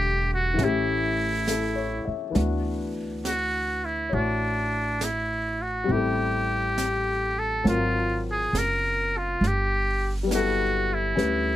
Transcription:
Already playing: upright bass E1, grand piano D3 G3 A3 F#5, muted trumpet G4
0.33 muted trumpet F#4
0.54 grand piano E3 A3
0.59 upright bass A1, grand piano C#4, brush sweep, snare
0.64 muted trumpet E4, grand piano G4
1.48 grand piano A4, snare, hi-hat pedal
1.76 grand piano C#5
2.05 grand piano E5, muted upright bass stroke
2.30 grand piano E3 B3
2.34 upright bass D2, grand piano D4 F#4, brush sweep, snare
3.25 muted trumpet F#4, snare, hi-hat pedal
3.85 muted trumpet E4
4.10 upright bass A1, grand piano E4 F#4 C#5, brush sweep
4.14 muted trumpet D4
5.01 muted trumpet E4, snare, hi-hat pedal
5.62 muted trumpet F#4
5.84 grand piano G3 C4
5.89 upright bass A1, grand piano E4, muted trumpet G4, brush sweep
5.93 grand piano A4
6.78 snare, hi-hat pedal
7.39 muted trumpet A4
7.64 upright bass G#1, grand piano F#3 C4 F4 A#4, brush sweep, snare
7.68 muted trumpet F4
8.31 muted trumpet G#4
8.53 upright bass F#1, snare, hi-hat pedal
8.58 muted trumpet A#4
9.18 muted trumpet F4
9.41 upright bass G1, brush sweep, snare
9.47 muted trumpet G4
10.23 grand piano G3 B3
10.31 grand piano E4, muted trumpet F#4, snare, hi-hat pedal
10.35 grand piano A4
10.94 muted trumpet E4
11.15 upright bass D2, grand piano C#4 G4 B4, brush sweep, snare

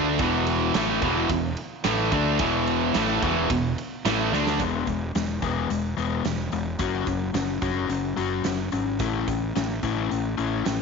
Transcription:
Already playing: fingered electric bass D2, overdriven electric guitar D3 A3 D4
0.19 fingered electric bass E1, overdriven electric guitar E2 B2 E3, kick, ride
0.47 ride
0.74 fingered electric bass A1, overdriven electric guitar A2 E3 A3, snare, ride
1.01 fingered electric bass E1, overdriven electric guitar E2 B2 E3, kick, ride
1.29 fingered electric bass E1, overdriven electric guitar E2 B2, kick, ride
1.57 ride
1.84 fingered electric bass A1, overdriven electric guitar A2 E3 A3, snare, ride
2.12 fingered electric bass D2, overdriven electric guitar D3 A3 D4, kick, ride
2.39 fingered electric bass E1, overdriven electric guitar E2 B2 E3, kick, ride
2.67 ride
2.94 fingered electric bass A1, overdriven electric guitar A2 E3 A3, snare, ride
3.22 fingered electric bass E1, overdriven electric guitar E2 B2 E3, kick, ride
3.50 fingered electric bass E1, overdriven electric guitar E2 B2, kick, ride
3.78 ride
4.05 fingered electric bass A1, overdriven electric guitar A2 E3 A3, snare, ride
4.32 fingered electric bass D2, overdriven electric guitar D3 A3 D4, snare
4.47 snare
4.59 fingered electric bass E1, overdriven electric guitar E3 G#3 B3, kick, closed hi-hat
4.87 fingered electric bass E1, overdriven electric guitar E3 G#3, kick, closed hi-hat
5.15 fingered electric bass E1, overdriven electric guitar E3 G#3, snare, closed hi-hat
5.42 fingered electric bass E1, overdriven electric guitar E3 G#3 B3, kick, closed hi-hat
5.70 fingered electric bass E1, overdriven electric guitar E3 G#3, closed hi-hat
5.97 fingered electric bass E1, overdriven electric guitar E3 G#3 B3, closed hi-hat
6.25 fingered electric bass E1, overdriven electric guitar E3 G#3, snare, closed hi-hat
6.52 fingered electric bass E1, overdriven electric guitar E3 G#3, closed hi-hat
6.79 fingered electric bass F#1, overdriven electric guitar F#3 C#4 F#4, kick, closed hi-hat
7.07 fingered electric bass F#1, overdriven electric guitar F#3 C#4, kick, closed hi-hat
7.34 fingered electric bass F#1, overdriven electric guitar F#3 C#4, snare, closed hi-hat
7.62 fingered electric bass F#1, overdriven electric guitar F#3 C#4 F#4, kick, closed hi-hat
7.89 fingered electric bass F#1, overdriven electric guitar F#3 C#4, closed hi-hat
8.17 fingered electric bass F#1, overdriven electric guitar F#3 C#4 F#4, closed hi-hat
8.44 fingered electric bass F#1, overdriven electric guitar F#3 C#4, snare, closed hi-hat
8.72 fingered electric bass G#1, overdriven electric guitar F#3 C#4, closed hi-hat
8.99 fingered electric bass A1, overdriven electric guitar A3 C#4 E4, kick, closed hi-hat
9.28 fingered electric bass A1, overdriven electric guitar A3 C#4, kick, closed hi-hat
9.56 fingered electric bass A1, overdriven electric guitar A3 C#4, snare, closed hi-hat
9.83 fingered electric bass A1, overdriven electric guitar A3 C#4 E4, kick, closed hi-hat
10.11 fingered electric bass A1, overdriven electric guitar A3 C#4, closed hi-hat
10.38 fingered electric bass A1, overdriven electric guitar A3 C#4 E4, closed hi-hat
10.66 fingered electric bass A1, overdriven electric guitar A3 C#4, snare, closed hi-hat

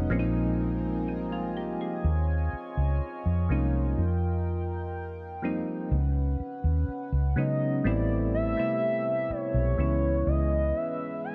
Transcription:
Already playing: synth keys F#3 G#3 B3 C#4 D#4, analog synth pad D#5
0.10 fingered electric bass A#1, synth keys F3 G#3 A#3 C4 C#4, analog synth pad C4 A#4 G#5
0.19 synth keys D#4
1.08 synth keys G3 D#4
1.32 synth keys G#3 F4
1.57 synth keys A#3 G4
1.81 synth keys C4 G#4
2.04 fingered electric bass D#2, analog synth pad F4 C#5
2.53 muted fingered electric bass stroke
2.77 fingered electric bass C#2
3.26 fingered electric bass F2
3.49 fingered electric bass C2, synth keys F3 G#3 A#3 C#4 D#4
3.98 fingered electric bass F2, analog synth pad A#4 G5
5.42 synth keys F3 G3 A#3 C4 D#4
5.91 fingered electric bass C#2, analog synth pad C#4 B4 F#5
6.40 muted fingered electric bass stroke
6.64 fingered electric bass D#2
6.88 muted fingered electric bass stroke
7.12 fingered electric bass C#2
7.36 fingered electric bass C#3, synth keys F#3 G#3 B3 C#4 D#4, soft synth lead D#5
7.84 fingered electric bass A1, synth keys G3 A3 B3 C4 E4, analog synth pad A3 E4 G4 A4, soft synth lead D5
8.35 soft synth lead E5
8.57 synth keys C3 G3 A3 B3 E4
9.30 soft synth lead C#5, muted fingered electric bass stroke
9.54 fingered electric bass B1
9.78 fingered electric bass C#2, synth keys E3 G#3 B3 C#4 E4, analog synth pad G#3 C#4 B4
10.27 fingered electric bass C#2, soft synth lead D#5
10.76 soft synth lead E5
11.24 soft synth lead G#5

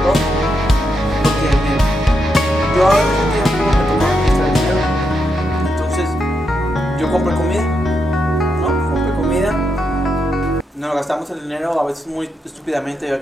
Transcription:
Already playing: analog synth bass F#1, overdriven electric guitar G#3 C#4 F#4 A#4, clean electric guitar C#4, electric slide guitar G#4, ambient pad A#4 F#5 G#5 C#6
0.14 analog synth bass E1, overdriven electric guitar G#3 C#4 F#4, clean electric guitar D#4, snare, closed hi-hat, tambourine
0.18 overdriven electric guitar A#4
0.42 analog synth bass F#1, clean electric guitar E4
0.68 analog synth bass G#1, overdriven electric guitar G#2 C#3 G#3 C#4 D#4 G#4, clean electric guitar D#4, ambient pad C#5 D#5 G#5 D#6, kick, closed hi-hat
0.97 clean electric guitar C#4
1.12 analog synth bass G#1
1.24 clean electric guitar G#4, snare, closed hi-hat, tambourine
1.51 clean electric guitar C#4, overdriven electric guitar C#4 D#4 G#4, kick
1.56 overdriven electric guitar G#3
1.78 overdriven electric guitar G#3 C#4 D#4, clean electric guitar D#4, kick, closed hi-hat
1.83 overdriven electric guitar G#4
2.07 analog synth bass D#2, clean electric guitar C#4, kick
2.34 analog synth bass D#2, overdriven electric guitar G#3 C#4 D#4, clean electric guitar D#4, electric slide guitar C#5, snare, closed hi-hat, tambourine
2.39 overdriven electric guitar G#4
2.63 analog synth bass F#1, clean electric guitar E4
2.88 analog synth bass G#1, overdriven electric guitar G#2 E3 F#3, ambient pad B3 F#5 E6, clean electric guitar C#4, electric slide guitar A#4, closed hi-hat
2.93 overdriven electric guitar B3 E4 G#4
3.18 clean electric guitar B3
3.45 analog synth bass G#1, clean electric guitar E4, electric slide guitar G#4, snare, closed hi-hat, tambourine
3.53 electric slide guitar F#4
3.60 electric slide guitar G#4
3.73 clean electric guitar C#4, celesta F#5, kick
3.99 analog synth bass F#1, overdriven electric guitar F#3 C#4 D#4, clean electric guitar D#4, electric slide guitar F#4, ambient pad C#5 A#5 D#6, closed hi-hat
4.04 overdriven electric guitar A#4
4.28 analog synth bass F#1, clean electric guitar C#4, kick
4.54 analog synth bass A#1, overdriven electric guitar F#3 C#4 D#4, clean electric guitar D#4, snare, closed hi-hat, tambourine
4.59 overdriven electric guitar A#4
4.83 analog synth bass C#2, clean electric guitar F#4
5.10 analog synth bass D#2, ambient pad D#3 A#3 C#4 F#4, clean electric guitar D#4
5.38 clean electric guitar F#4
5.52 analog synth bass D#2
5.66 clean electric guitar D#4
5.93 clean electric guitar F#4
6.21 clean electric guitar G#4
6.48 analog synth bass A#1, clean electric guitar A#4
6.75 analog synth bass C#2, clean electric guitar C#4
7.03 analog synth bass C#2, clean electric guitar D#4
7.31 analog synth bass D#2, clean electric guitar D#4
7.58 clean electric guitar F#4
7.86 analog synth bass D#2, clean electric guitar D#4
8.13 clean electric guitar F#4
8.40 clean electric guitar G#4
8.68 analog synth bass D#2, clean electric guitar A#4
8.95 analog synth bass G#1, clean electric guitar C#4
9.23 analog synth bass E1, clean electric guitar D#4
9.49 analog synth bass F#1, ambient pad F#3 E4 A#4, clean electric guitar E4
9.78 clean electric guitar F#4
9.92 analog synth bass F#1
10.05 clean electric guitar E4
10.33 clean electric guitar F#4

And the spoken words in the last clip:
dos. Porque, miren, yo en ese tiempo me tocó administrar el dinero. Entonces, yo compré comida, ¿no? Compré comida. Nos gastamos el dinero a veces muy estúpidamente.